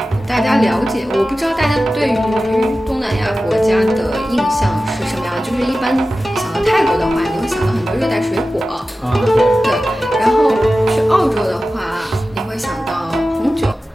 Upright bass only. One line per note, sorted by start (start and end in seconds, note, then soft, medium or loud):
0.12 1.02 A2 medium
1.62 2.52 A2 medium
3.13 4.03 A2 medium
4.63 5.53 A2 medium
6.13 7.03 A2 medium
7.62 8.53 A2 loud
9.13 10.03 A2 medium
10.63 11.53 A2 loud
12.13 13.03 A2 medium
13.64 13.73 A2 medium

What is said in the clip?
大家了解，我不知道大家对于东南亚国家的印象是什么样。就是一般想到泰国的话，你会想到很多热带水果啊，对对。然后去澳洲的话，你会想到红酒。